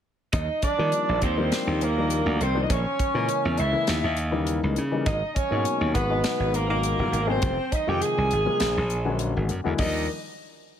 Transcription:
0.33 slap bass D#2, tenor saxophone D#4, overdriven electric guitar D#5, kick, closed hi-hat
0.62 tenor saxophone D4, overdriven electric guitar D5, muted slap bass stroke, kick, closed hi-hat
0.78 grand piano D#3 F3 G3 A#3 D4, slap bass D#3
0.92 closed hi-hat
1.09 slap bass A#1
1.22 slap bass D#2, tenor saxophone C4, overdriven electric guitar C5, kick, closed hi-hat
1.37 grand piano D#3 F3 G3 A#3 D4
1.52 snare, closed hi-hat
1.67 slap bass D#2
1.81 tenor saxophone A#3, overdriven electric guitar A#4, closed hi-hat
1.97 grand piano D#3 F3 G3 A#3 D4
2.10 closed hi-hat
2.26 slap bass D2
2.40 slap bass C2, tenor saxophone C4, overdriven electric guitar C5, closed hi-hat
2.55 grand piano D#3 F3 G3 A#3 D4
2.63 tenor saxophone D#4, overdriven electric guitar D#5
2.70 slap bass A#1, tenor saxophone C#4, overdriven electric guitar C#5, kick, closed hi-hat
2.99 muted slap bass stroke, kick, closed hi-hat
3.14 slap bass A#2, grand piano C#3 E3 G#3 A#3 C#4
3.29 closed hi-hat
3.45 slap bass E2
3.58 slap bass C#2, tenor saxophone E4, overdriven electric guitar E5, closed hi-hat
3.72 grand piano C#3 E3 G#3 A#3 C#4
3.87 slap bass D#2, snare, closed hi-hat
4.04 slap bass D#2
4.17 closed hi-hat
4.31 grand piano C#3 E3 G3 A#3 D#4
4.47 closed hi-hat
4.63 slap bass C#2
4.76 slap bass C#3, closed hi-hat
4.91 grand piano C#3 E3 G3 A#3 D#4
5.06 slap bass G#1, tenor saxophone D#4, overdriven electric guitar D#5, kick, closed hi-hat
5.35 tenor saxophone C#4, overdriven electric guitar C#5, kick, closed hi-hat
5.50 slap bass G#2, grand piano B2 F#3 G#3 A#3 D#4
5.65 closed hi-hat
5.81 slap bass D#2
5.94 slap bass G#1, tenor saxophone B3, overdriven electric guitar B4, kick, closed hi-hat
6.10 grand piano B2 F#3 G#3 B3 D#4
6.24 snare, closed hi-hat
6.40 slap bass G#1
6.54 tenor saxophone A#3, overdriven electric guitar A#4, closed hi-hat
6.68 grand piano B2 F#3 G#3 A#3 D#4, tenor saxophone A#3, overdriven electric guitar A#4
6.83 closed hi-hat
6.99 slap bass F#1
7.12 slap bass G#1, closed hi-hat
7.26 grand piano B2 F#3 G#3 A#3 C#4, tenor saxophone C4
7.32 overdriven electric guitar C5
7.42 slap bass F1, kick, closed hi-hat
7.72 tenor saxophone D#4, overdriven electric guitar D#5, muted slap bass stroke, kick, closed hi-hat
7.87 slap bass F2, grand piano C3 D#3 F3 G#3 D#4, tenor saxophone G4, overdriven electric guitar G5
8.02 tenor saxophone G#4, closed hi-hat
8.06 overdriven electric guitar G#5
8.18 slap bass C2
8.31 slap bass G#1, closed hi-hat
8.45 grand piano C3 F3 G3 G#3 A#3
8.60 slap bass A#1, snare, closed hi-hat
8.77 slap bass A#1
8.90 closed hi-hat
9.05 grand piano D3 F#3 G#3 A#3 C#4
9.19 closed hi-hat
9.36 slap bass G#1
9.49 slap bass F#2, closed hi-hat
9.64 slap bass E2, grand piano D3 F#3 G#3 A#3 E4
9.78 slap bass D#2, grand piano D#3 F3 G3 A#3 D4, tenor saxophone D#4, overdriven electric guitar D#5, kick, open hi-hat

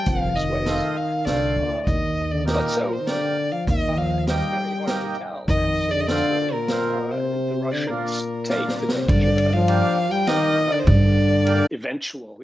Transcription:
0.06 upright bass F1, trombone F3, violin F5, kick, closed hi-hat
0.35 trombone D#3, violin D#5
0.65 accordion A3 C4 F4, snare, closed hi-hat
0.97 violin F5
1.25 upright bass C2, trombone D3, accordion A3 C4 F4, violin D5, snare, closed hi-hat
1.56 upright bass D2
1.85 upright bass D#2, trombone D#3, violin D#5, kick, closed hi-hat
2.31 trombone D3, violin D5
2.45 trombone A#2, accordion A#3 D#4 G4, violin A#4, snare, closed hi-hat
2.92 violin C5
3.00 trombone D#3
3.06 trombone D3, accordion A#3 G4, violin D5, snare, closed hi-hat
3.52 trombone F3, violin F5
3.67 upright bass D#2, trombone D#3, violin D#5, kick, closed hi-hat
3.97 trombone F3, violin F5
4.27 trombone G3, accordion A#3 D#4 G4, violin G5, snare, closed hi-hat
4.85 accordion A#3 D#4 G4, snare, closed hi-hat
5.48 upright bass F2, trombone D#3, violin D#5, kick, closed hi-hat
5.91 trombone D3, violin D5
6.00 violin D#5
6.06 trombone D3, accordion A3 C4 F4, violin D5, snare, closed hi-hat
6.52 trombone A#2, violin A#4
6.68 accordion F3 C4 F4, snare, closed hi-hat
7.11 trombone C3, violin C5
7.71 trombone D3, violin D5
7.87 trombone A#2, accordion A#3 D4 F4, violin A#4
8.49 accordion A#3 D4 F4, snare
8.68 snare
8.78 trombone A#2, violin A#4
8.89 snare
8.93 trombone C3, violin C5
9.08 upright bass G2, trombone D3, violin D5, kick, ride
9.23 violin D5
9.38 ride
9.53 trombone F3, violin F5
9.67 accordion A#3 D4 G4, ride
10.11 trombone G3, violin G5
10.27 trombone D#3, accordion A#3 G4, violin D#5, snare, ride
10.71 trombone D3, violin D5
10.79 violin C5
10.85 upright bass G2, trombone D3, violin D5, kick, ride
11.45 accordion A#3 D4 G4, ride

